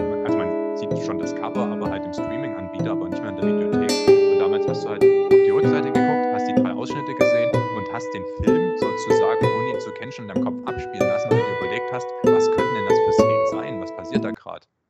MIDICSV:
0, 0, Header, 1, 2, 480
1, 0, Start_track
1, 0, Tempo, 630054
1, 1415, Time_signature, 12, 3, 24, 8
1, 10929, End_track
2, 0, Start_track
2, 0, Title_t, "Steel-string acoustic guitar"
2, 0, Program_c, 0, 25
2, 0, Note_on_c, 0, 40, 79
2, 0, Note_on_c, 0, 56, 52
2, 0, Note_on_c, 0, 62, 53
2, 217, Note_on_c, 0, 64, 50
2, 405, Note_off_c, 0, 40, 0
2, 693, Note_on_c, 0, 52, 64
2, 927, Note_off_c, 0, 62, 0
2, 936, Note_on_c, 0, 62, 46
2, 1126, Note_off_c, 0, 52, 0
2, 1171, Note_off_c, 0, 56, 0
2, 1180, Note_on_c, 0, 56, 50
2, 1387, Note_off_c, 0, 62, 0
2, 1389, Note_off_c, 0, 56, 0
2, 1408, Note_on_c, 0, 40, 73
2, 1413, Note_on_c, 0, 62, 52
2, 1650, Note_off_c, 0, 64, 0
2, 1659, Note_on_c, 0, 64, 50
2, 1844, Note_off_c, 0, 40, 0
2, 2127, Note_on_c, 0, 52, 73
2, 2368, Note_off_c, 0, 62, 0
2, 2377, Note_on_c, 0, 62, 51
2, 2564, Note_off_c, 0, 52, 0
2, 2606, Note_on_c, 0, 56, 47
2, 2836, Note_on_c, 0, 40, 74
2, 2839, Note_off_c, 0, 62, 0
2, 2842, Note_on_c, 0, 59, 50
2, 2963, Note_off_c, 0, 59, 0
2, 2963, Note_on_c, 0, 62, 43
2, 3098, Note_off_c, 0, 64, 0
2, 3104, Note_on_c, 0, 67, 90
2, 3278, Note_off_c, 0, 40, 0
2, 3564, Note_on_c, 0, 52, 68
2, 3809, Note_off_c, 0, 67, 0
2, 3818, Note_on_c, 0, 67, 89
2, 4002, Note_off_c, 0, 52, 0
2, 4035, Note_off_c, 0, 67, 0
2, 4044, Note_on_c, 0, 67, 89
2, 4263, Note_off_c, 0, 56, 0
2, 4285, Note_on_c, 0, 47, 76
2, 4290, Note_off_c, 0, 62, 0
2, 4295, Note_on_c, 0, 59, 49
2, 4300, Note_on_c, 0, 63, 55
2, 4530, Note_off_c, 0, 67, 0
2, 4533, Note_off_c, 0, 59, 0
2, 4533, Note_on_c, 0, 59, 104
2, 4723, Note_off_c, 0, 47, 0
2, 4993, Note_off_c, 0, 59, 0
2, 5002, Note_on_c, 0, 59, 78
2, 5257, Note_on_c, 0, 71, 50
2, 5442, Note_off_c, 0, 59, 0
2, 5487, Note_off_c, 0, 71, 0
2, 5490, Note_on_c, 0, 74, 102
2, 5734, Note_off_c, 0, 74, 0
2, 5736, Note_on_c, 0, 47, 77
2, 5743, Note_on_c, 0, 71, 97
2, 6169, Note_off_c, 0, 47, 0
2, 6452, Note_on_c, 0, 59, 68
2, 6455, Note_on_c, 0, 69, 91
2, 6461, Note_off_c, 0, 71, 0
2, 6696, Note_off_c, 0, 69, 0
2, 6718, Note_on_c, 0, 71, 92
2, 6888, Note_off_c, 0, 59, 0
2, 6933, Note_on_c, 0, 69, 90
2, 6948, Note_off_c, 0, 71, 0
2, 7151, Note_off_c, 0, 63, 0
2, 7169, Note_on_c, 0, 47, 81
2, 7176, Note_off_c, 0, 69, 0
2, 7186, Note_on_c, 0, 71, 102
2, 7411, Note_off_c, 0, 71, 0
2, 7420, Note_on_c, 0, 71, 48
2, 7606, Note_off_c, 0, 47, 0
2, 7891, Note_on_c, 0, 59, 70
2, 8135, Note_on_c, 0, 66, 51
2, 8327, Note_off_c, 0, 59, 0
2, 8380, Note_off_c, 0, 71, 0
2, 8384, Note_on_c, 0, 74, 105
2, 8613, Note_off_c, 0, 74, 0
2, 8616, Note_on_c, 0, 71, 92
2, 8620, Note_on_c, 0, 47, 80
2, 8840, Note_off_c, 0, 66, 0
2, 8849, Note_on_c, 0, 66, 48
2, 9052, Note_off_c, 0, 47, 0
2, 9323, Note_on_c, 0, 59, 73
2, 9335, Note_off_c, 0, 66, 0
2, 9338, Note_off_c, 0, 71, 0
2, 9344, Note_on_c, 0, 69, 91
2, 9582, Note_off_c, 0, 69, 0
2, 9586, Note_on_c, 0, 71, 97
2, 9764, Note_off_c, 0, 59, 0
2, 9823, Note_off_c, 0, 71, 0
2, 9825, Note_on_c, 0, 69, 89
2, 10044, Note_on_c, 0, 45, 86
2, 10051, Note_on_c, 0, 73, 103
2, 10063, Note_off_c, 0, 69, 0
2, 10296, Note_off_c, 0, 73, 0
2, 10301, Note_on_c, 0, 64, 51
2, 10484, Note_off_c, 0, 45, 0
2, 10778, Note_on_c, 0, 57, 74
2, 10929, Note_off_c, 0, 57, 0
2, 10929, Note_off_c, 0, 64, 0
2, 10929, End_track
0, 0, End_of_file